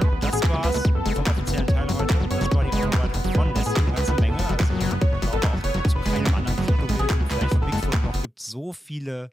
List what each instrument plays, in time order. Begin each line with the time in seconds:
Already playing: synth texture B3
0.01 acid bass A3, analog synth lead B4, kick, closed hi-hat
0.12 analog synth bass A1
0.22 analog synth bass A1, acid bass G#3, open hi-hat
0.33 analog synth bass A1, analog synth lead G#4, closed hi-hat
0.43 acid bass F#4, kick, clap, closed hi-hat
0.54 analog synth bass C#2, acid bass F#3
0.64 analog synth bass C#2, analog synth lead B4, clap, open hi-hat
0.74 analog synth bass C#2, acid bass A3, closed hi-hat
0.85 acid bass G#3, kick, closed hi-hat
0.95 analog synth bass F#1, analog synth lead A4
1.06 analog synth bass F#1, acid bass G#3, open hi-hat
1.16 analog synth bass F#1, closed hi-hat
1.26 acid bass A3, kick, clap, closed hi-hat
1.37 analog synth bass F#1, acid bass F#3
1.47 analog synth bass F#1, open hi-hat
1.58 analog synth bass F#1, acid bass G#3, closed hi-hat
1.68 acid bass F#3, analog synth lead C#5, kick, closed hi-hat
1.79 analog synth bass F#1
1.89 analog synth bass F#1, acid bass F#3, open hi-hat
1.99 analog synth bass G#1, analog synth lead A4, closed hi-hat
2.10 acid bass F3, kick, clap, closed hi-hat
2.20 analog synth bass F#1, acid bass F#3
2.31 analog synth bass F#1, analog synth lead C#5, open hi-hat
2.41 analog synth bass F#1, acid bass F#3, closed hi-hat
2.51 acid bass C#4, kick, closed hi-hat
2.62 analog synth bass F#1, analog synth lead B4
2.72 analog synth bass F#1, acid bass G#3, open hi-hat
2.83 analog synth bass F#1, closed hi-hat
2.93 acid bass F3, kick, clap, closed hi-hat
3.04 analog synth bass F#1, acid bass F#3
3.14 analog synth bass F#1, open hi-hat
3.24 analog synth bass F#1, acid bass F#3, closed hi-hat
3.35 acid bass A3, analog synth lead B4, kick, closed hi-hat
3.45 analog synth bass A1
3.56 analog synth bass A1, acid bass G#3, open hi-hat
3.66 analog synth bass A1, analog synth lead G#4, closed hi-hat
3.76 acid bass F#4, kick, clap, closed hi-hat
3.87 analog synth bass C#2, acid bass F#3
3.97 analog synth bass C#2, analog synth lead B4, clap, open hi-hat
4.08 analog synth bass C#2, acid bass A3, closed hi-hat
4.18 acid bass G#3, kick, closed hi-hat
4.29 analog synth bass F#1, analog synth lead A4
4.39 analog synth bass F#1, acid bass F3, open hi-hat
4.49 analog synth bass F#1, acid bass F#3, closed hi-hat
4.60 acid bass F3, kick, clap, closed hi-hat
4.70 analog synth bass F#1, acid bass F#3
4.81 analog synth bass F#1, open hi-hat
4.91 analog synth bass F#1, acid bass C#4, closed hi-hat
5.01 acid bass F#3, analog synth lead C#5, kick, closed hi-hat
5.12 analog synth bass F#1
5.22 analog synth bass F#1, acid bass F#3, open hi-hat
5.33 analog synth bass G#1, analog synth lead A4, closed hi-hat
5.43 acid bass F3, kick, clap, closed hi-hat
5.53 analog synth bass F#1, acid bass F#3
5.64 analog synth bass F#1, analog synth lead C#5, open hi-hat
5.74 analog synth bass F#1, acid bass F#3, closed hi-hat
5.85 acid bass C#4, kick, closed hi-hat
5.95 analog synth bass F#1, analog synth lead B4
6.06 analog synth bass F#1, acid bass G#3, open hi-hat
6.16 analog synth bass F#1, closed hi-hat
6.26 acid bass F3, kick, clap, closed hi-hat
6.37 analog synth bass F#1, acid bass F#3
6.47 analog synth bass F#1, open hi-hat
6.58 analog synth bass F#1, acid bass F#3, closed hi-hat
6.68 acid bass A3, analog synth lead B4, kick, closed hi-hat
6.79 analog synth bass A1
6.89 analog synth bass A1, acid bass G#3, open hi-hat
6.99 analog synth bass A1, analog synth lead G#4, closed hi-hat
7.10 acid bass F#4, kick, clap, closed hi-hat
7.20 analog synth bass C#2, acid bass F#3
7.31 analog synth bass C#2, analog synth lead B4, clap, open hi-hat
7.41 analog synth bass C#2, acid bass A3, closed hi-hat
7.51 acid bass G#3, kick, closed hi-hat
7.62 analog synth bass F#1, analog synth lead A4
7.72 analog synth bass F#1, acid bass G#3, open hi-hat
7.83 analog synth bass F#1, closed hi-hat
7.93 acid bass A3, kick, clap, closed hi-hat
8.03 analog synth bass F#1, acid bass F#3
8.14 analog synth bass F#1, open hi-hat